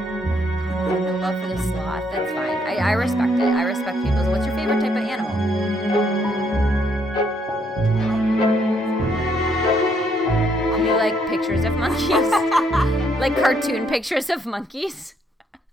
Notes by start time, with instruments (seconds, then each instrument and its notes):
Already playing: cello section G#3, viola section F#4 A#4, ambient pad F#4 C#5 A#5, violin section C#5 F#5, felt piano C#5 C#6, impact
0.26 double bass section D#2, cello section F#3
0.90 viola section F#4 A#4, violin section C#5 F#5
1.53 double bass section A#1
2.16 cello section D#4, viola section F#4 A#4, violin section C#5 F#5
2.49 felt piano A#5
2.78 double bass section F#2, cello section B3, ambient pad F#4 C#5 G#5
3.42 viola section G#4, violin section C#5 F#5
4.06 double bass section C#2, cello section A3
4.69 viola section G#4, violin section C#5 F#5
5.31 double bass section F#2, cello section G#3
5.94 viola section G#4, violin section C#5 F#5
6.24 felt piano B5
6.56 double bass section C#2
7.18 viola section G#4, violin section C#5 F#5
7.49 felt piano G#5
7.79 double bass section A1, cello section A3, ambient pad E4 A4 C5
8.40 viola section A4 C5, violin section C5 E5
9.05 double bass section E1, cello section F#4
9.66 viola section A4 C5, violin section C5 E5
10.27 double bass section A1, cello section E4, felt piano F#5
10.90 viola section A4 C5, violin section C5 E5
11.52 double bass section E1, cello section D4
12.13 cello section E4, viola section A4 C5, violin section C5 E5
12.75 double bass section C2, ambient pad C4 C5 G5, cello section D4
13.38 viola section G4 C5, violin section C5 D#5